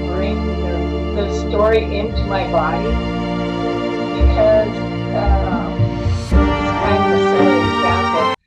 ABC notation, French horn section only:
X:1
M:4/4
L:1/8
Q:1/4=115
K:Bblyd
V:1 name="French horn section"
[DF]8 | [DF]8- | [DF]6- [DF] z | [K:Gm] D,2 G,2 B,3 C |]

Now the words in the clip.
bring their, the story into my body. Because, um, well, it's kind of a silly example,